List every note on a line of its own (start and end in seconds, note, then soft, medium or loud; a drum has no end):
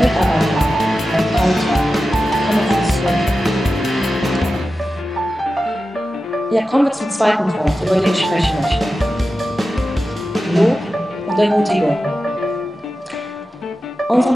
0.00 0.16 A1 medium
0.00 0.21 A2 medium
0.00 0.21 E3 loud
0.00 0.23 A3 loud
0.00 0.15 E5 loud
0.00 kick loud
0.00 ride medium
0.00 shaker medium
0.04 0.23 C#4 loud
0.04 0.23 E4 loud
0.13 0.23 A5 medium
0.13 snare soft
0.19 0.35 A1 medium
0.19 0.40 A2 medium
0.19 0.61 G5 medium
0.19 ride medium
0.19 shaker loud
0.23 0.41 E3 medium
0.23 0.41 A3 medium
0.23 0.42 C#4 medium
0.23 0.42 E4 loud
0.23 kick medium
0.41 0.54 A1 medium
0.41 0.58 A2 medium
0.41 0.59 E3 medium
0.41 0.60 A3 medium
0.41 0.61 C#4 loud
0.41 0.60 E4 loud
0.41 snare loud
0.41 ride loud
0.41 shaker medium
0.56 0.78 A2 loud
0.56 0.79 E3 loud
0.56 0.72 A5 medium
0.61 0.73 E1 medium
0.61 0.80 A3 loud
0.61 0.80 C#4 loud
0.61 0.81 E4 loud
0.61 kick medium
0.61 ride medium
0.61 shaker loud
0.70 1.17 A5 medium
0.70 shaker soft
0.79 0.97 A2 medium
0.79 0.93 A2 medium
0.79 0.98 E3 medium
0.79 0.99 A3 medium
0.79 1.00 C#4 medium
0.79 1.00 E4 medium
0.79 ride medium
0.79 shaker medium
0.98 1.11 A1 medium
0.98 1.16 A2 medium
0.98 1.17 E3 medium
0.98 1.18 A3 loud
0.98 1.18 C#4 medium
0.98 1.18 E4 medium
0.98 ride medium
0.98 shaker medium
1.09 shaker soft
1.14 1.36 A2 medium
1.14 1.36 E5 medium
1.18 1.31 A1 medium
1.18 1.35 E3 loud
1.18 1.35 A3 loud
1.18 1.37 C#4 loud
1.18 1.37 E4 loud
1.18 snare loud
1.18 ride loud
1.18 shaker medium
1.34 1.50 D2 medium
1.34 1.54 D3 loud
1.34 1.55 A3 medium
1.34 1.55 D4 loud
1.34 1.57 F4 medium
1.34 1.67 F5 medium
1.34 kick loud
1.34 crash loud
1.34 shaker medium
1.55 1.68 D2 medium
1.55 1.73 D3 loud
1.55 1.74 A3 loud
1.55 1.75 D4 loud
1.55 1.76 F4 loud
1.55 shaker medium
1.66 1.76 F5 medium
1.66 snare soft
1.72 1.92 D3 medium
1.72 1.88 D3 medium
1.72 1.93 A3 medium
1.72 1.94 D4 loud
1.72 2.13 G5 medium
1.72 kick medium
1.72 ride medium
1.77 1.94 F4 medium
1.77 shaker medium
1.93 2.06 D2 medium
1.93 2.11 D3 medium
1.93 2.11 A3 loud
1.93 2.12 D4 loud
1.93 2.13 F4 loud
1.93 snare loud
1.93 ride loud
1.93 shaker medium
2.12 2.26 D2 medium
2.12 2.31 D3 loud
2.12 2.31 A3 medium
2.12 2.32 D4 loud
2.12 2.33 F4 loud
2.12 2.30 A5 medium
2.12 kick medium
2.12 ride medium
2.12 shaker loud
2.26 shaker soft
2.32 2.46 D2 medium
2.32 2.49 D3 medium
2.32 2.50 A3 medium
2.32 2.51 D4 medium
2.32 2.51 F4 loud
2.32 2.72 A5 loud
2.32 ride loud
2.32 shaker medium
2.50 2.65 D2 medium
2.50 2.68 D3 medium
2.50 2.69 A3 medium
2.50 2.70 D4 loud
2.50 2.71 F4 medium
2.50 ride medium
2.50 shaker loud
2.61 shaker soft
2.69 2.83 A#1 medium
2.69 2.88 D3 loud
2.69 2.88 A3 loud
2.69 2.89 D4 loud
2.69 2.91 F4 loud
2.69 3.09 G5 medium
2.69 snare loud
2.69 ride medium
2.73 shaker medium
2.88 3.02 C2 loud
2.88 3.07 C3 medium
2.88 3.07 F3 loud
2.88 3.08 G3 loud
2.88 3.08 C4 loud
2.88 3.08 F4 loud
2.88 kick loud
2.88 ride medium
2.88 shaker loud
3.06 3.20 C2 medium
3.06 3.24 C3 loud
3.06 3.25 F3 loud
3.06 3.25 G3 loud
3.06 3.26 C4 loud
3.06 3.27 F4 loud
3.06 4.18 F5 medium
3.06 ride loud
3.06 shaker medium
3.18 snare soft
3.26 3.40 C2 medium
3.26 3.42 C3 medium
3.26 3.44 F3 medium
3.26 3.44 G3 medium
3.26 3.44 C4 medium
3.26 3.44 F4 medium
3.26 kick medium
3.26 ride medium
3.26 shaker loud
3.37 shaker soft
3.43 3.58 C2 medium
3.43 3.62 C3 medium
3.43 3.62 F3 medium
3.43 3.62 G3 loud
3.43 3.64 C4 medium
3.43 3.64 F4 medium
3.43 snare loud
3.43 ride loud
3.43 shaker medium
3.47 3.65 C3 medium
3.47 3.66 G3 loud
3.47 3.67 F4 medium
3.63 3.78 G1 medium
3.63 3.81 C3 loud
3.63 3.82 F3 medium
3.63 3.83 G3 loud
3.63 3.83 C4 loud
3.63 3.84 F4 loud
3.63 kick medium
3.63 ride medium
3.63 shaker medium
3.75 shaker soft
3.83 4.00 C3 medium
3.83 3.96 C3 medium
3.83 4.00 F3 medium
3.83 4.02 G3 medium
3.83 4.02 C4 medium
3.83 4.02 F4 medium
3.83 ride loud
3.83 shaker medium
4.01 4.15 C2 medium
4.01 4.19 C3 medium
4.01 4.19 F3 medium
4.01 4.20 G3 medium
4.01 4.20 C4 medium
4.01 4.21 F4 medium
4.01 ride medium
4.01 shaker loud
4.14 shaker soft
4.20 4.35 C2 medium
4.20 4.38 C3 loud
4.20 4.39 F3 loud
4.20 4.40 G3 medium
4.20 4.40 C4 loud
4.20 4.40 F4 loud
4.20 snare medium
4.25 shaker medium
4.40 4.54 C2 medium
4.40 4.59 C3 medium
4.40 4.59 F3 medium
4.40 4.60 G3 medium
4.40 4.60 C4 medium
4.40 4.60 F4 medium
4.40 floor tom medium
4.44 shaker medium
4.54 shaker soft
4.60 4.68 D3 medium
4.60 4.70 D4 medium
4.69 4.79 D3 medium
4.79 5.19 D5 medium
4.79 muted clean electric guitar stroke soft
4.97 5.26 F3 medium
4.97 5.27 F4 medium
5.16 5.37 A5 medium
5.29 5.36 D3 medium
5.37 5.45 D3 medium
5.37 5.58 G5 medium
5.46 5.65 D3 medium
5.46 5.65 D4 medium
5.57 5.96 F5 medium
5.65 5.74 A3 medium
5.65 5.75 A4 medium
5.75 5.94 G3 medium
5.75 5.94 G4 medium
5.94 6.13 A#3 medium
5.94 6.14 A#4 medium
5.94 6.32 D5 medium
6.14 6.23 D3 medium
6.14 6.23 D4 medium
6.23 6.52 F3 medium
6.23 6.52 F4 medium
6.33 7.44 D5 medium
6.53 6.61 D3 medium
6.62 6.70 D3 medium
6.71 6.80 D3 medium
6.71 6.81 D4 medium
6.82 6.97 D3 medium
7.00 7.28 D4 medium
7.00 7.28 D5 medium
7.29 muted clean electric guitar stroke soft
7.38 7.48 D3 medium
7.47 7.57 A3 medium
7.47 7.57 A4 medium
7.58 7.64 D3 medium
7.65 7.75 D3 medium
7.65 7.76 D4 medium
7.65 kick medium
7.65 closed hi-hat medium
7.76 7.85 D3 medium
7.87 8.03 D5 medium
7.87 muted clean electric guitar stroke soft
7.87 closed hi-hat medium
8.03 8.32 F3 medium
8.03 8.33 F4 medium
8.03 8.25 D5 medium
8.03 snare medium
8.03 closed hi-hat medium
8.22 8.41 A5 medium
8.22 closed hi-hat medium
8.32 8.42 D3 medium
8.43 8.50 D3 medium
8.43 8.63 G5 medium
8.43 kick medium
8.43 closed hi-hat medium
8.51 8.71 D3 medium
8.51 8.71 D4 medium
8.62 9.03 F5 medium
8.62 closed hi-hat soft
8.71 8.80 A3 medium
8.71 8.81 A4 medium
8.71 kick medium
8.81 9.00 G3 medium
8.81 9.00 G4 medium
8.81 snare medium
8.81 closed hi-hat medium
9.00 9.19 A#3 medium
9.00 9.20 A#4 medium
9.00 9.38 D5 medium
9.00 kick medium
9.00 closed hi-hat medium
9.19 9.75 A#3 medium
9.19 9.76 A#4 medium
9.19 kick medium
9.19 closed hi-hat medium
9.39 10.58 D5 medium
9.39 closed hi-hat soft
9.58 snare medium
9.58 closed hi-hat medium
9.75 9.95 C4 medium
9.75 9.96 C5 medium
9.75 kick medium
9.75 closed hi-hat soft
9.95 10.05 D3 medium
9.95 10.06 D4 medium
9.95 kick medium
9.95 closed hi-hat medium
10.06 10.15 A#3 medium
10.06 10.16 A#4 medium
10.14 10.34 F3 medium
10.14 10.34 F4 medium
10.14 closed hi-hat soft
10.33 10.62 G3 medium
10.33 10.63 G4 medium
10.33 snare medium
10.33 closed hi-hat medium
10.54 10.73 E5 medium
10.54 snare soft
10.63 10.71 D3 medium
10.63 10.71 D4 medium
10.72 10.82 D3 medium
10.72 10.82 D4 medium
10.83 10.91 D3 medium
10.93 11.33 D5 medium
10.93 muted clean electric guitar stroke soft
11.11 11.40 F3 medium
11.11 11.41 F4 medium
11.29 11.50 A5 medium
11.40 11.48 D3 medium
11.49 11.57 D3 medium
11.49 11.70 G5 medium
11.59 11.78 D3 medium
11.59 11.78 D4 medium
11.69 11.89 F5 medium
11.78 11.88 A3 medium
11.78 11.88 A4 medium
11.87 12.06 G3 medium
11.87 12.07 G4 medium
11.87 12.06 E5 medium
12.04 12.26 A#3 medium
12.04 12.27 A#4 medium
12.04 12.23 D5 medium
12.24 12.36 D3 medium
12.24 12.36 D4 medium
12.24 12.41 D5 medium
12.37 12.65 F3 medium
12.37 12.66 F4 medium
12.42 13.56 D5 medium
12.65 12.73 D3 medium
12.74 12.82 D3 medium
12.84 12.92 D3 medium
12.84 12.94 D4 medium
12.94 13.10 D3 medium
13.13 13.42 D4 medium
13.13 13.42 D5 medium
13.43 muted clean electric guitar stroke soft
13.54 13.63 D3 medium
13.62 13.71 A3 medium
13.62 13.72 A4 medium
13.73 13.81 D3 medium
13.82 13.91 D3 medium
13.82 13.91 D4 medium
13.93 14.00 D3 medium
13.99 14.32 D5 medium
13.99 muted clean electric guitar stroke medium
14.20 14.32 F3 medium
14.20 14.32 F4 medium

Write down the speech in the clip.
Mitarbeitern im Frauenteam. Komm auf uns zu. Ja, kommen wir zum zweiten Punkt, über den ich sprechen möchte. Lob und Ermutigung. Unsere